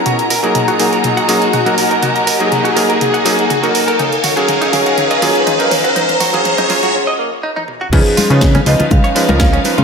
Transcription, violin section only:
0.00 3.95 A#5 medium
0.06 3.95 F#4 medium
0.06 3.95 D#5 medium
0.06 5.92 G#5 medium
3.99 6.91 D#4 medium
3.99 6.91 C#5 medium
3.99 6.92 F5 medium
5.96 6.94 A#5 medium
7.93 9.84 B3 medium
7.93 9.84 C#4 medium
7.93 9.84 D#5 medium
7.93 9.84 F5 medium

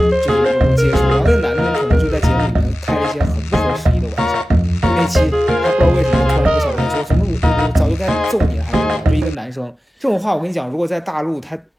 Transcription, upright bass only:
0.61 0.87 C2 medium
0.94 1.20 C2 medium
1.26 1.39 D#2 medium
1.91 2.17 A#1 medium
2.23 2.49 A#1 medium
2.56 2.69 G#1 medium
3.20 3.47 D#2 medium
3.54 3.80 D#2 medium
3.86 3.99 A#1 medium
4.50 4.77 F2 medium
4.83 5.09 F2 medium
5.15 5.28 F1 medium
5.80 6.07 C2 medium
6.13 6.39 C2 medium
6.45 6.59 D#2 medium
7.11 7.37 A#1 medium
7.43 7.69 A#1 medium
7.76 7.89 G#1 medium
8.41 8.67 D#2 medium
8.73 8.99 D#2 medium
9.06 9.19 A#1 medium

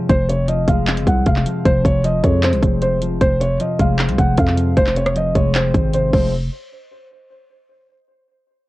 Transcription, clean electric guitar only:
0.10 1.06 F2 medium
0.29 1.26 C3 medium
0.48 1.45 F3 medium
0.68 1.66 G#3 medium
0.87 1.85 C4 loud
1.07 1.64 F2 medium
1.27 1.83 C3 medium
1.46 2.03 F3 medium
1.65 2.61 F2 loud
1.85 2.81 C3 medium
2.04 3.01 F3 medium
2.24 3.21 G#3 medium
2.44 3.21 C4 loud
2.63 3.19 F2 medium
2.82 3.21 C3 medium
3.02 3.21 F3 medium
3.21 4.18 F2 medium
3.41 4.36 C3 medium
3.60 4.56 F3 medium
3.80 4.77 G#3 medium
3.99 4.97 C4 medium
4.19 4.76 F2 medium
4.37 4.96 C3 medium
4.57 5.15 F3 medium
4.77 5.74 F2 loud
4.97 5.93 C3 medium
5.16 6.12 F3 medium
5.35 6.12 G#3 medium
5.55 6.12 C4 loud
5.75 6.14 F2 medium
5.94 6.12 C3 medium
6.13 6.31 C3 medium
6.13 6.31 F3 medium
6.13 6.31 G#3 medium
6.13 6.31 C4 medium

